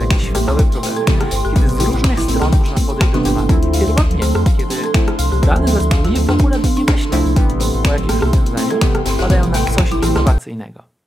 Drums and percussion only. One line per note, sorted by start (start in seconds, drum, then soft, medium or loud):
0.10 finger snap loud
0.10 kick loud
0.10 snare loud
0.10 closed hi-hat medium
0.10 tambourine medium
0.23 closed hi-hat medium
0.23 low conga loud
0.34 cross-stick medium
0.34 closed hi-hat medium
0.34 open hi-hat loud
0.34 tambourine loud
0.34 high conga loud
0.48 cross-stick medium
0.48 tambourine soft
0.59 kick loud
0.59 closed hi-hat medium
0.59 tambourine medium
0.72 closed hi-hat soft
0.72 tambourine soft
0.83 snare soft
0.83 closed hi-hat medium
0.83 open hi-hat loud
0.83 tambourine medium
0.83 muted conga medium
0.83 high conga medium
0.96 closed hi-hat soft
0.96 tambourine soft
1.07 finger snap loud
1.07 kick loud
1.07 snare loud
1.07 closed hi-hat medium
1.07 tambourine medium
1.21 cross-stick medium
1.21 closed hi-hat soft
1.31 closed hi-hat medium
1.31 open hi-hat medium
1.31 tambourine medium
1.45 tambourine soft
1.56 kick loud
1.56 closed hi-hat medium
1.56 tambourine medium
1.69 closed hi-hat soft
1.80 closed hi-hat medium
1.80 open hi-hat loud
1.80 tambourine medium
1.80 muted conga medium
1.93 closed hi-hat soft
1.93 tambourine soft
2.04 finger snap loud
2.04 kick loud
2.04 snare loud
2.04 closed hi-hat medium
2.04 tambourine soft
2.17 snare medium
2.17 closed hi-hat medium
2.17 low conga medium
2.28 closed hi-hat medium
2.28 open hi-hat medium
2.28 tambourine medium
2.28 high conga loud
2.41 cross-stick medium
2.41 snare medium
2.41 closed hi-hat soft
2.41 tambourine soft
2.41 muted conga medium
2.52 kick loud
2.52 closed hi-hat medium
2.52 tambourine medium
2.65 snare soft
2.65 closed hi-hat soft
2.65 tambourine soft
2.76 kick medium
2.76 closed hi-hat medium
2.76 open hi-hat loud
2.76 tambourine medium
2.76 muted conga medium
2.76 high conga medium
2.90 closed hi-hat soft
2.90 tambourine soft
3.00 finger snap loud
3.00 kick loud
3.00 cross-stick medium
3.00 snare loud
3.00 closed hi-hat medium
3.00 tambourine medium
3.13 snare soft
3.13 closed hi-hat soft
3.25 closed hi-hat medium
3.25 open hi-hat medium
3.25 tambourine medium
3.38 tambourine soft
3.38 muted conga medium
3.49 kick loud
3.49 closed hi-hat medium
3.49 tambourine medium
3.63 closed hi-hat medium
3.73 closed hi-hat medium
3.73 open hi-hat loud
3.73 tambourine medium
3.73 muted conga medium
3.86 tambourine soft
3.97 finger snap loud
3.97 kick loud
3.97 snare loud
3.97 closed hi-hat medium
3.97 tambourine medium
4.11 closed hi-hat medium
4.11 low conga medium
4.22 cross-stick medium
4.22 closed hi-hat medium
4.22 open hi-hat medium
4.22 tambourine loud
4.22 high conga medium
4.35 cross-stick medium
4.35 tambourine soft
4.46 kick loud
4.46 closed hi-hat medium
4.46 tambourine medium
4.59 closed hi-hat medium
4.59 tambourine soft
4.70 snare soft
4.70 closed hi-hat medium
4.70 open hi-hat loud
4.70 tambourine medium
4.70 muted conga medium
4.70 high conga medium
4.83 closed hi-hat soft
4.83 tambourine soft
4.94 finger snap loud
4.94 kick loud
4.94 snare loud
4.94 closed hi-hat medium
4.94 tambourine medium
5.08 cross-stick medium
5.08 closed hi-hat soft
5.18 closed hi-hat medium
5.18 open hi-hat medium
5.18 tambourine loud
5.32 tambourine soft
5.43 kick loud
5.43 closed hi-hat medium
5.43 tambourine medium
5.56 closed hi-hat medium
5.67 closed hi-hat medium
5.67 open hi-hat loud
5.67 tambourine medium
5.67 muted conga medium
5.80 closed hi-hat soft
5.80 tambourine soft
5.91 finger snap loud
5.91 kick loud
5.91 snare loud
5.91 closed hi-hat medium
5.91 tambourine medium
6.04 snare medium
6.04 closed hi-hat medium
6.04 low conga loud
6.15 closed hi-hat medium
6.15 open hi-hat medium
6.15 tambourine medium
6.15 high conga medium
6.29 cross-stick medium
6.29 snare medium
6.29 closed hi-hat soft
6.29 tambourine soft
6.29 muted conga medium
6.39 kick loud
6.39 closed hi-hat medium
6.39 tambourine soft
6.53 snare soft
6.53 closed hi-hat medium
6.53 tambourine soft
6.64 kick medium
6.64 closed hi-hat medium
6.64 open hi-hat loud
6.64 tambourine medium
6.64 muted conga medium
6.64 high conga medium
6.77 closed hi-hat soft
6.77 tambourine soft
6.88 finger snap loud
6.88 kick loud
6.88 cross-stick medium
6.88 snare loud
6.88 closed hi-hat medium
6.88 tambourine medium
7.01 snare soft
7.01 closed hi-hat medium
7.12 closed hi-hat medium
7.12 open hi-hat medium
7.12 tambourine medium
7.25 tambourine soft
7.25 muted conga medium
7.36 kick loud
7.36 closed hi-hat medium
7.36 tambourine medium
7.50 closed hi-hat medium
7.60 closed hi-hat medium
7.60 open hi-hat loud
7.60 tambourine medium
7.60 muted conga medium
7.74 tambourine soft
7.84 finger snap loud
7.84 kick loud
7.84 snare loud
7.84 closed hi-hat medium
7.84 tambourine medium
7.98 closed hi-hat medium
7.98 low conga loud
8.09 cross-stick medium
8.09 closed hi-hat medium
8.09 open hi-hat medium
8.09 tambourine medium
8.09 high conga medium
8.22 cross-stick medium
8.22 tambourine soft
8.33 kick loud
8.33 closed hi-hat medium
8.33 tambourine soft
8.46 closed hi-hat medium
8.46 tambourine soft
8.57 snare soft
8.57 closed hi-hat medium
8.57 open hi-hat loud
8.57 tambourine medium
8.57 muted conga medium
8.57 high conga medium
8.71 closed hi-hat soft
8.71 tambourine soft
8.81 finger snap loud
8.81 kick loud
8.81 snare loud
8.81 closed hi-hat medium
8.81 tambourine soft
8.95 cross-stick medium
8.95 closed hi-hat medium
9.06 snare loud
9.06 closed hi-hat medium
9.06 open hi-hat medium
9.06 tambourine loud
9.18 snare loud
9.18 closed hi-hat medium
9.18 tambourine soft
9.30 kick loud
9.30 snare loud
9.30 closed hi-hat medium
9.30 tambourine medium
9.43 closed hi-hat medium
9.43 tambourine soft
9.54 snare loud
9.54 closed hi-hat medium
9.54 open hi-hat loud
9.54 tambourine loud
9.54 muted conga medium
9.67 finger snap soft
9.67 closed hi-hat soft
9.67 tambourine soft
9.78 finger snap loud
9.78 kick loud
9.78 closed hi-hat medium
9.78 tambourine medium
9.91 closed hi-hat medium
9.91 tambourine soft
9.91 low conga loud
10.02 cross-stick medium
10.02 closed hi-hat medium
10.02 open hi-hat medium
10.02 tambourine medium
10.02 high conga medium
10.15 cross-stick medium
10.15 snare medium
10.15 closed hi-hat soft
10.15 tambourine soft
10.15 muted conga medium
10.27 kick loud
10.27 closed hi-hat medium
10.27 tambourine soft